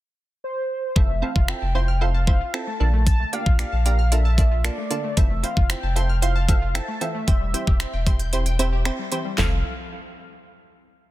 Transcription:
0.44 C5
0.96 F1 E3 C4 E4 F4 A4 E5, kick
1.09 A3
1.22 C4 E4 F4 A4 F5
1.36 F1 F4, kick
1.48 C4 E4 F4 A4 E5 G5, finger snap
1.62 F1 A5
1.75 C4 E4 F4 C5 C6
1.88 F6
2.01 C4 E4 F4 A4 F5 C6
2.14 A5
2.27 C4 E4 F4 C5 E5, kick
2.41 F4
2.54 C4 E4 F4 A4 A5, finger snap
2.67 A3
2.80 A#1 D3 A#3 D4 F4 A4
2.94 A3
3.07 A5, kick, closed hi-hat
3.20 A3
3.33 A#3 D4 F4 G4 F5, closed hi-hat
3.46 A#1 F4, kick
3.59 A#3 D4 F4 G4 D5 F5, finger snap, closed hi-hat
3.72 A#1 A5
3.85 A#3 D4 F4 G4 A#5, closed hi-hat
3.99 F6
4.12 A#3 D4 F4 A4 E5 A#5, closed hi-hat
4.25 A5
4.38 A#3 D4 F4 A4 D5, kick, closed hi-hat
4.51 F4
4.64 A#3 D4 F4 A4 D5, finger snap, closed hi-hat
4.78 A3
4.90 D3 A#3 D4 F4 A4, closed hi-hat
5.04 A3
5.17 F1 E3 C4 E4 F4 A4 E5, kick, closed hi-hat
5.30 A3
5.43 C4 E4 F4 C5 F5, closed hi-hat
5.57 F1 F4, kick
5.69 C4 E4 F4 C5 E5 G5, finger snap, closed hi-hat
5.83 F1 A5
5.96 C4 E4 F4 A4 C6, closed hi-hat
6.09 F6
6.22 C4 E4 F4 C5 F5 C6, closed hi-hat
6.36 A5
6.48 C4 E4 F4 A4 E5, kick, closed hi-hat
6.62 F4
6.75 C4 E4 F4 A4 A5, finger snap, closed hi-hat
6.88 A3
7.01 E3 C4 E4 F4 A4 E5, closed hi-hat
7.15 A3
7.27 E1 E3 C4 E4 G4 C5, kick, closed hi-hat
7.41 G3
7.54 C4 E4 G4 C5, closed hi-hat
7.67 E1 G4, kick
7.80 C4 E4 G4 C5 E5, finger snap, closed hi-hat
7.93 E1 G5
8.06 C4 E4 G4 C5 C6, kick, closed hi-hat
8.19 G6, closed hi-hat
8.33 C4 E4 G4 C5 C6, closed hi-hat
8.46 G5, closed hi-hat
8.59 C4 E4 G4 C5 E5, closed hi-hat
8.72 G4
8.85 C4 E4 G4 C5, finger snap, closed hi-hat
8.99 G3
9.12 E3 C4 E4 G4 C5, closed hi-hat
9.25 G3
9.38 F1 F3 C4 E4 F4 A4 F5, snare, clap, floor tom

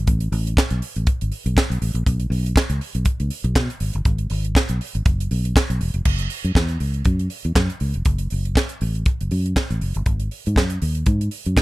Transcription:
0.07 A1, kick, closed hi-hat
0.20 closed hi-hat
0.32 A1, open hi-hat
0.47 closed hi-hat
0.57 kick, snare, clap
0.70 B1, closed hi-hat
0.82 open hi-hat
0.96 A1, closed hi-hat
1.07 kick, closed hi-hat
1.21 G#1, closed hi-hat
1.32 open hi-hat
1.46 B1, closed hi-hat
1.57 kick, snare, clap
1.70 B1, closed hi-hat
1.82 A1, open hi-hat
1.94 A#1, closed hi-hat
2.06 B1, kick, closed hi-hat
2.20 closed hi-hat
2.30 B1, open hi-hat
2.46 closed hi-hat
2.56 kick, snare, clap
2.70 C#2, closed hi-hat
2.81 open hi-hat
2.95 B1, closed hi-hat
3.05 kick, closed hi-hat
3.20 C#2, closed hi-hat
3.30 open hi-hat
3.44 B1, closed hi-hat
3.55 B2, kick, snare, clap
3.70 closed hi-hat
3.80 G#1, open hi-hat
3.93 G1, closed hi-hat
4.05 G#1, kick, closed hi-hat
4.18 closed hi-hat
4.30 G#1, open hi-hat
4.45 closed hi-hat
4.55 kick, snare, clap
4.69 B1, closed hi-hat
4.81 open hi-hat
4.95 G#1, closed hi-hat
5.05 F#1, kick, closed hi-hat
5.20 closed hi-hat
5.31 B1, open hi-hat
5.45 closed hi-hat
5.56 kick, snare, clap
5.70 B1, closed hi-hat
5.81 E1, open hi-hat
5.94 F1, closed hi-hat
6.05 F#1, kick, crash
6.18 closed hi-hat
6.30 open hi-hat
6.44 F#2, closed hi-hat
6.55 E2, kick, snare, clap
6.69 closed hi-hat
6.80 C#2, open hi-hat
6.94 closed hi-hat
7.05 F#2, kick, closed hi-hat
7.19 closed hi-hat
7.30 open hi-hat
7.44 E2, closed hi-hat
7.55 F#2, kick, snare, clap
7.70 closed hi-hat
7.80 C#2, open hi-hat
7.94 F1, closed hi-hat
8.05 F#1, kick, closed hi-hat
8.18 closed hi-hat
8.30 F#1, open hi-hat
8.45 closed hi-hat
8.55 kick, snare, clap
8.69 closed hi-hat
8.81 A1, open hi-hat
8.95 closed hi-hat
9.06 kick, closed hi-hat
9.21 F#1, closed hi-hat
9.31 F#2, open hi-hat
9.46 closed hi-hat
9.56 kick, snare, clap
9.70 A1, closed hi-hat
9.81 F#1, open hi-hat
9.94 G1, closed hi-hat
10.06 G#1, kick, closed hi-hat
10.20 closed hi-hat
10.31 open hi-hat
10.46 G#2, closed hi-hat
10.56 F#2, kick, snare, clap
10.70 closed hi-hat
10.82 D#2, open hi-hat
10.95 closed hi-hat
11.06 G#2, kick, closed hi-hat
11.21 closed hi-hat
11.31 open hi-hat
11.46 F#2, closed hi-hat
11.57 G#2, kick, snare, clap

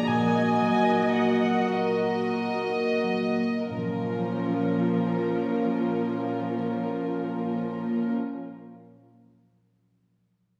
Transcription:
Already playing: A#2 F3 G#3 D4 G#4 A#4
0.07 A#2 F#4 A#4 D#5 G#5
0.34 A#3
0.61 F#3
0.88 D#4
1.14 F#5
1.44 F#4
1.72 F#4 A#4 D#5
2.03 F#4
2.68 D#4
3.03 F#3
3.38 A#3
3.68 A#2 F3 A#3 C#4 F4 A#4
3.77 F3
3.84 A#3
3.92 C#4
4.05 C#5

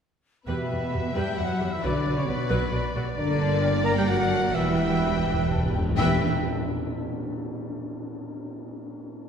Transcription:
0.46 E2 B2 G3 B3 B4 E5 G5
0.69 E2 G3 B4
0.91 E2 G3 G4 G5
1.14 E2 G3 G4 B4 G5 A5
1.37 E2 F#3 G3 F#4 B4 F#5 B5
1.59 E2 G3 G4
1.71 E3 E4 E5
1.82 B1 D3 F#3 D4 B4 D5
2.05 B1 F#3 B4
2.16 C#3 C#4 C#5
2.26 B1 B2 F#3 B3 F#4 B4 C#5 C#6
2.49 B1 F#3 B4
2.72 B1 F#3 B4 D5 B5
2.95 B1 F#3 F#4 B5
3.16 G1 D3 A#3 D4 A#4 D5 A#5
3.40 A5
3.63 A#4 G5
3.84 A#3 A#4 A#5
3.95 G3 G4 G5
4.07 F#3 F#4 A#4 F#5 A#5
4.31 A5
4.52 E1 E2 E3 G3 E4 B4 E5 G5
4.71 E2
4.79 E2
4.88 E2
4.96 E2
5.01 E2 B5
5.11 E2
5.18 E2
5.24 E2 G5
5.33 E2
5.42 E2
5.49 E2 A5
5.57 E2
5.65 E2
5.73 E2 G5
5.81 E2
5.89 E2
5.97 E1 E2 E3 G3 E4 B4 E5 G5, tam-tam

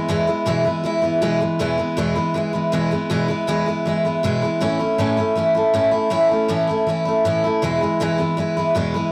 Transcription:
0.08 E2 B2 E3 G#3 B3 E4
0.27 E3 G#3 B3 E4
0.46 E2 B2 E3 G#3 B3 E4
0.64 E3 G#3 B3 E4
0.84 E3 G#3 B3 E4
1.02 E3 G#3 B3 E4
1.22 E2 B2 E3 G#3 B3 E4
1.40 E3 G#3 B3 E4
1.59 E2 B2 E3 G#3 B3 E4
1.78 E3 G#3 B3 E4
1.97 E2 B2 E3 G#3 B3 E4
2.15 E3 G#3 B3 E4
2.34 E3 G#3 B3 E4
2.53 E3 G#3 B3 E4
2.72 E2 B2 E3 G#3 B3 E4
2.91 E3 G#3 B3 E4
3.10 E2 B2 E3 G#3 B3 E4
3.28 E3 G#3 B3 E4
3.47 E2 B2 E3 G#3 B3 E4
3.66 E3 G#3 B3 E4
3.85 E3 G#3 B3 E4
4.05 E3 G#3 B3 E4
4.23 E2 B2 E3 G#3 B3 E4
4.42 E3 G#3 B3 E4
4.61 A2 E3 A3 C#4 E4
4.79 A3 C#4 E4
4.98 A2 E3 A3 C#4 E4
5.17 A3 C#4 E4
5.36 E3 A3 C#4 E4
5.55 A3 C#4 E4
5.73 A2 E3 A3 C#4 E4
5.91 A3 C#4 E4
6.10 A2 E3 A3 C#4 E4
6.29 A3 C#4 E4
6.48 A2 E3 A3 C#4 E4
6.67 A3 C#4 E4
6.87 E3 A3 C#4 E4
7.05 A3 C#4 E4
7.25 A2 E3 A3 C#4 E4
7.44 A3 C#4 E4
7.62 E2 B2 E3 G#3 B3 E4
7.81 E3 G#3 B3 E4
8.00 E2 B2 E3 G#3 B3 E4
8.18 E3 G#3 B3 E4
8.37 E3 G#3 B3 E4
8.57 E3 G#3 B3 E4
8.75 E2 B2 E3 G#3 B3 E4
8.94 E3 G#3 B3 E4

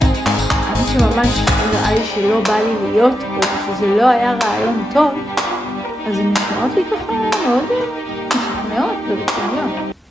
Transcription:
Already playing: C4 G#4
0.01 G#1 C4 D#4, kick, closed hi-hat, tambourine
0.14 G#3, closed hi-hat, tambourine
0.26 G#2 G#3 C4 D#4 G#4, clap, open hi-hat
0.38 G#1, closed hi-hat, tambourine
0.51 G#1 G#3, kick, clap, closed hi-hat
0.62 G#3, closed hi-hat, tambourine
0.75 G#1 G#3 C4 D#4 G#4, open hi-hat
0.87 G#1 G#3, closed hi-hat, tambourine
0.99 G#2 G#3, kick, closed hi-hat, tambourine
1.11 G3 A#3, closed hi-hat, tambourine
1.24 G#1 G#3 C4 D#4 G#4, open hi-hat
1.36 G#1 G#3, closed hi-hat, tambourine
1.48 G#1 G#3, kick, clap, closed hi-hat
1.60 G#3, closed hi-hat, tambourine
1.72 G#2 G#3 C4 D#4 G#4, open hi-hat
1.84 G#1 G#3, closed hi-hat, tambourine
1.96 C4 D#4 G4, crash
2.09 G3
2.21 G3 C4 D#4 G4
2.45 G3, clap
2.58 G3
2.70 G3 C4 D4 D#4 G4
2.82 G3
2.94 G3
3.07 A#3
3.19 G3 C4 D#4 G4
3.31 G3
3.43 G3, clap
3.55 D4
3.68 G3 C4 D#4 G4
3.80 G3
3.92 B3 D4 G4
4.04 G3
4.16 G3 B3 D4 G4
4.41 G3, clap
4.53 G3
4.65 G3 B3 D4 F4 G4
4.77 G3
4.89 G3
5.01 D4
5.14 G3 B3 D4 G4
5.26 G3
5.38 G3, clap
5.50 F4
5.62 G3 B3 D4 G4
5.75 G3
5.87 A#3 D#4 G4 A#4
5.99 D#4
6.11 G3 A#3 D#4 G4
6.36 D#4, clap
6.48 D#4
6.60 G3 A#3 D#4 G4
6.73 D#4
6.85 D#4
6.97 F4
7.09 G3 A#3 D#4 G4
7.21 D#4
7.33 D#4, clap
7.45 G4
7.58 G3 A#3 D#4 G4
7.70 D#4
7.82 A#4
7.95 D#4
8.07 G3 A#3 D#4 G4
8.31 D#4, clap
8.43 D#4
8.56 G3 A#3 D#4 G4
8.68 D#4
8.80 D#4
8.92 G4
9.04 G3 A#3 D#4 C5
9.17 D#4
9.28 D#4, clap
9.41 F4
9.53 G3 C4 D#4 G4
9.65 D#4
9.77 C4 D#4

